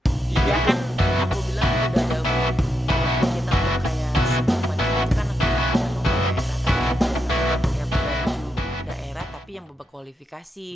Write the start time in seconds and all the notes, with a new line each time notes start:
0.05 B1, kick, open hi-hat
0.36 B1 E3 B3 E4 F#4, kick
0.53 E3 B3 E4 F#4
0.68 B1, muted overdriven electric guitar stroke, snare, open hi-hat
0.99 F#2 E3 B3 E4 F#4, kick
1.30 B1, muted overdriven electric guitar stroke, open hi-hat
1.62 B1 E3 B3 E4 F#4, kick
1.95 B1, snare, open hi-hat
2.11 muted overdriven electric guitar stroke
2.25 B1 E3 B3 E4 F#4
2.59 B1, kick, open hi-hat
2.89 B1 E3 B3 E4 F#4, kick
3.05 E3 B3 E4 F#4
3.22 B1, muted overdriven electric guitar stroke, snare, open hi-hat
3.52 F#1 E3 B3 E4 F#4, kick
3.85 B1, muted overdriven electric guitar stroke, open hi-hat
4.15 B1 E3 B3 E4 F#4, kick
4.48 F#2, snare, open hi-hat
4.64 muted overdriven electric guitar stroke
4.79 A1 E3 B3 E4 F#4
5.11 B1, kick, open hi-hat
5.41 B1 E3 B3 E4 F#4, kick
5.58 E3 B3 E4 F#4
5.74 B1, muted overdriven electric guitar stroke, snare, open hi-hat
6.05 F#2 E3 B3 E4 F#4, kick
6.37 B1, muted overdriven electric guitar stroke, open hi-hat
6.67 B1 E3 B3 E4 F#4, kick
7.00 B1, snare, open hi-hat
7.15 muted overdriven electric guitar stroke
7.30 B1 E3 B3 E4 F#4
7.64 B1, kick, open hi-hat
7.92 B1 E3 B3 E4 F#4, kick
8.09 E3 B3 E4 F#4
8.24 B1, muted overdriven electric guitar stroke, snare, open hi-hat
8.57 F#1 E3 B3 E4 F#4, kick
8.88 B1, muted overdriven electric guitar stroke, open hi-hat
9.20 B1 E3 B3 E4 F#4, kick
9.53 F#2, snare
9.66 muted overdriven electric guitar stroke
9.81 A1 E3 B3 E4 F#4, mid tom
9.99 floor tom